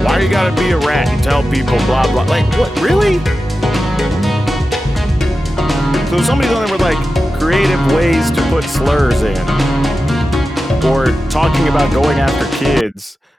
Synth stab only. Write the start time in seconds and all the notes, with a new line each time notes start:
0.09 G#4 A#4 B4 F#5
0.57 G#4 A#4 B4 F#5
0.95 G#4 A#4 B4 F#5
1.30 G#4 A#4 B4 F#5
1.68 G#4 A#4 B4 F#5
2.04 G#4 A#4 B4 F#5
2.53 G#4 A#4 B4 F#5
2.90 G#4 A#4 B4 F#5
3.26 G#4 A#4 B4 F#5
3.63 G#4 A#4 B4 F#5
3.99 G#4 A#4 B4 F#5
4.72 G#4 A#4 B4 F#5
5.21 D#4 F4 F#4 C#5
5.58 D#4 F4 F#4 C#5
5.94 D#4 F4 F#4 C#5
6.43 D#4 F4 F#4 C#5
6.80 D#4 F4 F#4 C#5
7.16 D#4 F4 F#4 C#5
7.53 D#4 F4 F#4 C#5
7.89 D#4 F4 F#4 C#5
8.38 D#4 F4 F#4 C#5
8.75 D#4 F4 F#4 C#5
9.11 D#4 F4 F#4 C#5
9.48 D#4 F4 F#4 C#5
9.84 D#4 F4 F#4 C#5
10.33 D#4 F4 F#4 C#5
10.70 D#4 F4 F#4 C#5
11.06 D#4 F4 F#4 C#5
11.43 D#4 F4 F#4 C#5
11.79 D#4 F4 F#4 C#5
12.28 D#4 F4 F#4 C#5
12.65 D#4 F4 F#4 C#5